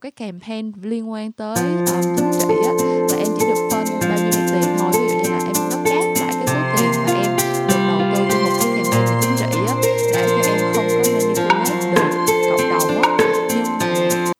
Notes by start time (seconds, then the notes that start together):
1.56 F3 C5 C6, shaker
1.87 C4, shaker
2.02 shaker
2.17 D4, shaker
2.32 shaker
2.40 shaker
2.49 A4
2.63 shaker
2.78 C4, shaker
3.09 D4, shaker
3.25 shaker
3.40 A4, shaker
3.55 shaker
3.70 C4, shaker
3.86 shaker
4.01 F3, shaker
4.17 shaker
4.32 C4, shaker
4.47 shaker
4.62 D4, shaker
4.78 shaker
4.93 A4, shaker
5.08 shaker
5.24 C4, shaker
5.40 shaker
5.55 D4, shaker
5.71 shaker
5.85 A4, shaker
6.01 shaker
6.16 C4, shaker
6.32 shaker
6.47 C3, shaker
6.77 A#3, shaker
6.93 shaker
7.07 F4, shaker
7.24 shaker
7.38 G4, shaker
7.54 shaker
7.68 G3, shaker
7.99 F4
8.15 shaker
8.29 G4, shaker
8.46 shaker
8.50 shaker
8.54 shaker
8.58 A#3, shaker
8.61 shaker
8.84 shaker
8.92 A#2, shaker
9.07 shaker
9.22 C4, shaker
9.37 shaker
9.52 D4, shaker
9.68 shaker
9.83 A#4, shaker
9.98 shaker
10.08 shaker
10.13 F3, shaker
10.23 shaker
10.28 shaker
10.43 D4, shaker
10.58 shaker
10.74 A#4, shaker
10.89 shaker
11.04 C4, shaker
11.20 shaker
11.35 F3, shaker
11.50 low woodblock
11.66 C4, shaker
11.81 shaker
11.96 D4, cross-stick, shaker
12.11 shaker
12.27 A4, shaker
12.43 shaker
12.58 C4, shaker
12.80 shaker
12.89 D4
13.03 low woodblock, shaker
13.19 A4, cross-stick, shaker
13.34 shaker
13.49 C4, shaker
13.65 shaker
13.80 F3, shaker
13.95 shaker
14.10 C4, shaker
14.26 shaker